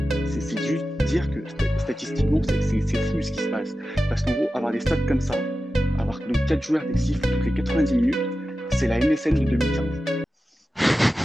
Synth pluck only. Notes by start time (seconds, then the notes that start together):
0.11 B4
0.57 C#5
1.00 B4
1.59 C#5
2.49 B4
2.94 C#5
3.38 B4
3.97 D5
4.27 D5
4.86 B4
5.33 C#5
5.75 B4
6.34 C#5
7.23 B4
7.69 C#5
8.13 B4
8.72 C#5
9.01 C#5
9.61 B4
10.07 C#5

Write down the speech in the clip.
C'est juste dire que statistiquement, c'est fou ce qui se passe. Parce qu'en gros, avoir des stats comme ça, avoir donc 4 joueurs des chiffres toutes les 90 minutes, c'est la NSN de 2015.